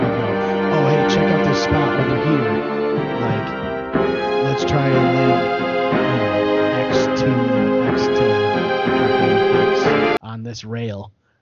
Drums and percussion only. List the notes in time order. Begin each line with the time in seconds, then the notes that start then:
0.02 taiko
1.00 taiko
1.99 taiko
2.97 taiko mid
3.30 taiko mid
3.62 taiko low
3.95 taiko
4.93 taiko
5.92 taiko
6.90 taiko
7.89 taiko
8.87 taiko
9.85 taiko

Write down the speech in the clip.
could go, oh hey, check out this spot over here, like, let's try and land, you know, X to X to fucking X on this rail.